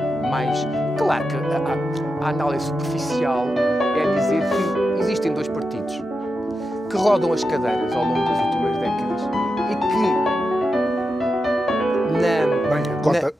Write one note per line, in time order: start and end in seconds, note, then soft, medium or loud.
0.00 0.23 D3 soft
0.00 0.20 D4 soft
0.00 0.25 E5 medium
0.12 0.32 A3 soft
0.23 0.72 D3 soft
0.23 0.37 F#5 medium
0.36 0.56 F#3 soft
0.36 0.49 G5 medium
0.48 0.69 D4 soft
0.48 0.73 F#5 medium
0.62 0.81 A3 soft
0.73 1.20 D3 soft
0.73 0.97 E5 medium
0.86 1.05 F#3 soft
0.96 1.16 D4 soft
0.96 1.21 D5 medium
1.09 1.21 A3 soft
1.20 1.68 D3 soft
1.20 1.44 C#5 medium
1.33 1.52 E3 soft
1.43 1.64 E4 soft
1.43 1.68 B4 medium
1.57 1.76 C#4 soft
1.68 2.15 D3 soft
1.68 2.87 A4 medium
1.81 1.99 E3 soft
1.93 2.12 E4 soft
2.04 2.23 C#4 soft
2.17 2.62 D3 soft
2.28 2.47 E3 soft
2.39 2.58 E4 soft
2.52 2.71 C#4 soft
2.63 3.10 D3 soft
2.75 2.94 E3 soft
2.86 3.06 E4 medium
2.99 3.11 C#4 soft
3.10 3.21 B3 medium
3.10 3.58 B4 medium
3.23 3.42 B3 soft
3.34 3.53 F#4 soft
3.46 3.65 D4 soft
3.56 3.68 B3 soft
3.56 3.81 D5 medium
3.69 3.88 B3 soft
3.80 4.00 F#4 medium
3.80 4.04 C#5 medium
3.93 4.05 D4 soft
4.04 4.51 G3 medium
4.04 4.16 D5 medium
4.16 4.36 B3 soft
4.16 4.40 E5 medium
4.29 4.48 G4 soft
4.41 4.60 D4 soft
4.41 4.53 D5 medium
4.51 5.00 G3 soft
4.51 4.76 C#5 medium
4.65 4.84 B3 soft
4.75 4.96 G4 soft
4.75 5.00 B4 medium
4.88 5.01 D4 soft
5.00 5.47 A3 soft
5.00 6.22 A4 medium
5.14 5.33 D4 soft
5.25 5.45 F#4 soft
5.37 5.57 D4 soft
5.49 5.96 A3 soft
5.61 5.81 F#4 soft
5.74 5.94 D4 soft
5.87 5.99 F#4 soft
5.99 6.46 A3 soft
6.11 6.30 C#4 soft
6.23 6.42 A4 soft
6.36 6.55 E4 soft
6.48 6.95 A3 soft
6.60 6.79 C#4 soft
6.72 6.91 A4 soft
6.85 6.97 E4 soft
6.96 7.42 F#3 soft
6.96 7.44 F#5 medium
7.09 7.28 B3 soft
7.21 7.40 A4 soft
7.32 7.51 D#4 soft
7.42 7.90 F#3 soft
7.42 7.67 A5 medium
7.57 7.75 B3 soft
7.68 7.87 A4 soft
7.68 7.92 F#5 medium
7.81 7.92 D#4 soft
7.92 8.39 E3 medium
7.92 8.04 G5 medium
8.02 8.22 B3 soft
8.02 8.15 A5 medium
8.15 8.35 G4 soft
8.15 8.27 G5 medium
8.26 8.47 D4 soft
8.26 8.39 A5 medium
8.39 8.86 E3 soft
8.39 8.87 G5 medium
8.51 8.70 B3 soft
8.63 8.82 G4 soft
8.74 8.86 D4 soft
8.85 9.33 G#3 medium
8.85 9.33 G#5 medium
8.98 9.17 B3 soft
9.10 9.29 F4 soft
9.22 9.41 C#4 soft
9.33 9.80 G#3 soft
9.33 9.57 B5 medium
9.46 9.65 B3 soft
9.57 9.77 F4 medium
9.57 9.81 G#5 medium
9.71 9.82 C#4 soft
9.82 10.26 F#3 medium
9.82 9.93 A5 medium
9.93 10.12 A3 soft
9.93 10.05 B5 medium
10.04 10.23 F#4 medium
10.04 10.28 A5 medium
10.16 10.35 C#4 soft
10.26 10.73 F#3 soft
10.26 10.62 C#5 medium
10.39 10.58 A3 soft
10.51 10.70 F#4 medium
10.61 10.74 C#4 soft
10.61 10.74 E5 medium
10.73 10.85 B3 medium
10.73 11.21 D5 medium
10.86 11.05 B3 soft
10.97 11.16 F#4 soft
11.09 11.20 B3 soft
11.20 11.44 B3 medium
11.20 11.45 E5 medium
11.33 11.52 F#4 soft
11.44 11.64 B3 medium
11.44 11.69 D5 medium
11.57 11.69 F#4 soft
11.68 12.14 A3 medium
11.68 11.80 C#5 medium
11.80 12.00 C#4 soft
11.80 12.16 B4 medium
11.94 12.13 G4 soft
12.05 12.24 E4 soft
12.15 12.64 A3 medium
12.15 12.40 A4 medium
12.29 12.48 C#4 soft
12.39 12.60 G4 soft
12.39 12.52 B4 medium
12.52 12.65 E4 soft
12.52 12.65 C#5 medium
12.64 13.13 D3 soft
12.64 13.15 D5 medium
12.76 12.97 A3 soft
12.89 13.10 F#4 soft
13.02 13.15 D4 soft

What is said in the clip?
mais. Claro que a, a- análise superficial é dizer que existem dois partidos que rodam as cadeiras ao longo das últimas décadas e que na. Bem, a cota,